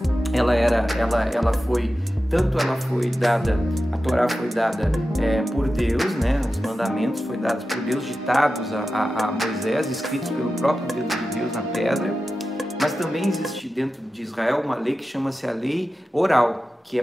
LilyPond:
<<
  \new Staff \with { instrumentName = "Ambient pad" } { \time 4/4 \key c \minor \tempo 4 = 141 r1 | r1 | r1 | r1 |
<c' ees' g' ees''>1~ | <c' ees' g' ees''>1 | <f' bes' f''>1 | <aes' c'' aes''>1 | }
  \new Staff \with { instrumentName = "Synth keys" } { \time 4/4 \key c \minor <g c' ees'>1~ | <g c' ees'>1 | <f bes ees'>2.~ <f bes ees'>8 <f bes f'>8 | <aes c' ees'>1 |
<g c' ees'>1~ | <g c' ees'>1 | <f bes ees'>2.~ <f bes ees'>8 <f bes f'>8 | <aes c' ees'>1 | }
  \new Staff \with { instrumentName = "808-style bass" } { \clef bass \time 4/4 \key c \minor c,4. bes,,4. r16 c,8.~ | c,8 g,8 c,8 c2~ c8 | ees,4.~ ees,16 r4. ees8. | aes,,8 r8 aes,,8 ees,8 r8 aes,,8. aes,16 r8 |
r1 | r1 | r1 | r1 | }
  \new DrumStaff \with { instrumentName = "Drums" } \drummode { \time 4/4 <hh bd>8. hh16 r8 <hh ss>8 <hc hh>8 hh8 hh16 bd16 <hh ss>8 | hh8. hh16 r8 <hh bd ss>8 <hc hh>8 hh8 hh16 hh16 <hc hho ss>8 | <hh bd>8. hh16 r8 <hh ss>8 <hc hh>8 hh8 hh16 bd16 <hh ss>8 | hh8. hh16 r8 <hh bd ss>16 hh16 <hc hh>8 <hh bd>8 hh16 hh16 <hho ss>8 |
hh8. hh16 r8 <hh ss>8 <hc hh>8 hh8 hh8 <hh ss>8 | hh8. hh16 r8 <hh ss>8 <hc hh>8 hh8 hh16 hh16 <hc hho ss>8 | hh8. hh16 r8 <hh ss>8 <hc hh>8 hh8 hh8 <hh ss>8 | hh8. hh16 r8 <hh ss>16 hh16 <hc hh>8 hh8 hh16 hh16 <hho ss>8 | }
>>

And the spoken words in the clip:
ela era, ela, ela foi tanto ela foi dada, a Torá foi dada é, por Deus, né? os mandamentos foram dados por Deus, ditados a, a, a, Moisés, escritos pelo próprio dedo de Deus na pedra, mas também existe dentro de Israel uma lei que chama-se a lei oral, que é